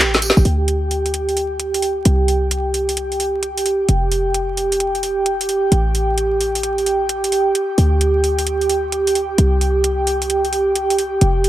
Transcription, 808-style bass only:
0.00 0.31 A1 medium
0.37 0.43 A1 loud
0.45 2.04 D2 medium
2.05 3.87 C2 medium
3.89 5.70 F1 medium
5.72 7.53 A1 medium
7.78 9.37 D2 medium
9.38 11.20 C2 medium
11.21 11.48 F1 medium

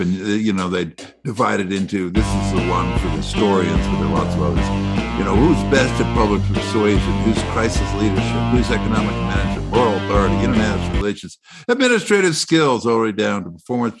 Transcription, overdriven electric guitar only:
2.16 2.56 G2 loud
2.56 2.96 A#2 loud
2.97 3.15 G2 loud
3.16 3.33 G2 medium
3.34 3.75 G3 loud
3.75 4.15 G2 loud
4.15 4.55 F2 loud
4.57 4.96 G2 loud
4.95 5.35 A#2 medium
5.35 5.75 G2 loud
5.76 6.15 A#2 loud
6.16 6.35 G2 loud
6.37 6.52 G2 medium
6.55 6.95 G3 loud
6.96 7.35 G2 loud
7.35 7.74 F2 loud
7.75 8.15 G2 loud
8.17 8.56 A#2 medium
8.57 8.96 G2 loud
8.96 9.35 A#2 loud
9.35 9.55 G2 loud
9.56 9.72 G2 medium
9.75 10.15 G3 loud
10.14 10.53 G2 loud
10.54 10.94 F2 loud
10.94 11.01 G2 loud

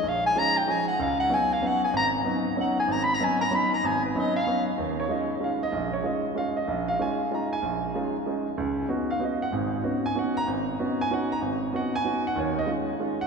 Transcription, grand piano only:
0.03 0.31 A#1 medium
0.36 0.57 F3 medium
0.36 0.57 G#3 medium
0.36 0.57 C#4 medium
0.36 0.57 D#4 medium
0.68 0.88 F3 medium
0.68 0.89 G#3 soft
0.68 0.89 C#4 medium
0.68 0.89 D#4 medium
0.99 1.26 C#2 medium
1.29 1.51 F#3 medium
1.29 1.51 B3 soft
1.29 1.51 C#4 medium
1.29 1.51 D#4 medium
1.62 1.83 F#3 medium
1.62 1.83 B3 medium
1.62 1.83 C#4 medium
1.62 1.83 D#4 medium
1.93 2.20 G#1 medium
2.24 2.46 F#3 medium
2.24 2.46 B3 medium
2.24 2.46 C#4 soft
2.24 2.46 D#4 medium
2.56 2.77 F#3 medium
2.56 2.78 B3 soft
2.56 2.78 C#4 medium
2.56 2.78 D#4 medium
2.88 3.15 G#1 medium
3.20 3.41 F#3 medium
3.20 3.41 B3 medium
3.20 3.41 C#4 medium
3.20 3.41 D#4 medium
3.51 3.72 F#3 medium
3.51 3.72 B3 medium
3.51 3.72 C#4 medium
3.51 3.72 D#4 medium
3.84 4.10 G#1 medium
4.15 4.36 F#3 medium
4.15 4.36 B3 medium
4.15 4.36 C#4 medium
4.15 4.36 D#4 medium
4.47 4.67 F#3 medium
4.47 4.67 B3 medium
4.47 4.67 C#4 medium
4.47 4.68 D#4 medium
4.78 5.05 D#2 medium
5.00 5.10 C#5 medium
5.09 5.30 G#3 medium
5.09 5.30 C#4 soft
5.09 5.30 D#4 medium
5.09 5.30 F4 medium
5.09 5.40 D#5 medium
5.40 5.61 G#3 medium
5.40 5.62 C#4 soft
5.40 5.62 D#4 soft
5.40 5.62 F4 medium
5.40 5.62 F5 medium
5.63 5.91 D#5 loud
5.72 5.99 A#1 medium
5.93 6.04 C#5 medium
6.03 6.25 G#3 medium
6.03 6.25 C#4 medium
6.03 6.25 D#4 soft
6.03 6.25 F4 medium
6.03 6.34 D#5 medium
6.35 6.56 G#3 medium
6.35 6.56 C#4 medium
6.35 6.56 D#4 medium
6.35 6.57 F4 medium
6.35 6.56 F5 loud
6.57 6.85 D#5 medium
6.68 6.95 A#1 medium
6.88 6.99 F5 loud
6.99 7.20 G#3 medium
6.99 7.20 C#4 medium
6.99 7.20 D#4 medium
6.99 7.20 F4 medium
6.99 7.30 G#5 medium
7.31 7.52 G#3 medium
7.31 7.52 C#4 medium
7.31 7.52 D#4 soft
7.31 7.52 F4 medium
7.31 7.52 A#5 medium
7.53 7.81 G#5 medium
7.62 7.89 A#1 medium
7.95 8.15 G#3 medium
7.95 8.15 C#4 soft
7.95 8.15 D#4 soft
7.95 8.16 F4 medium
8.26 8.47 G#3 medium
8.26 8.47 C#4 soft
8.26 8.47 D#4 soft
8.26 8.47 F4 medium
8.58 8.84 C#2 medium
8.89 9.10 B3 medium
8.89 9.10 C#4 soft
8.89 9.10 D#4 medium
8.89 9.10 F#4 medium
9.10 9.21 F5 medium
9.19 9.41 B3 medium
9.19 9.41 C#4 soft
9.19 9.41 D#4 soft
9.19 9.42 F#4 medium
9.19 9.41 D#5 medium
9.42 9.53 F#5 medium
9.52 9.79 G#1 medium
9.52 9.79 G#2 medium
9.84 10.05 B3 medium
9.84 10.05 C#4 medium
9.84 10.05 D#4 medium
9.84 10.05 F#4 medium
10.06 10.16 G#5 loud
10.15 10.36 B3 medium
10.15 10.36 C#4 medium
10.15 10.36 D#4 medium
10.15 10.37 F#4 medium
10.15 10.36 F#5 medium
10.37 10.47 A#5 loud
10.47 10.74 G#1 medium
10.79 11.00 B3 medium
10.79 11.00 C#4 medium
10.79 11.00 D#4 medium
10.79 11.00 F#4 medium
11.01 11.11 G#5 loud
11.10 11.31 B3 medium
11.10 11.31 C#4 medium
11.10 11.32 D#4 medium
11.10 11.31 F#4 medium
11.10 11.31 F#5 medium
11.32 11.38 A#5 loud
11.42 11.69 G#1 medium
11.73 11.94 B3 medium
11.73 11.94 C#4 soft
11.73 11.94 D#4 medium
11.73 11.94 F#4 medium
11.73 11.94 F#5 medium
11.95 12.24 G#5 loud
12.04 12.25 B3 medium
12.04 12.25 C#4 soft
12.04 12.26 D#4 soft
12.04 12.26 F#4 medium
12.27 12.37 F#5 loud
12.36 12.63 D#2 medium
12.36 12.63 D#3 medium
12.36 12.57 C#5 medium
12.59 12.69 D#5 loud
12.66 12.88 G#3 medium
12.66 12.88 C#4 soft
12.66 12.89 D#4 medium
12.66 12.89 F4 medium
13.00 13.21 G#3 medium
13.00 13.21 C#4 medium
13.00 13.21 D#4 soft
13.00 13.21 F4 medium
13.21 13.27 F#5 loud

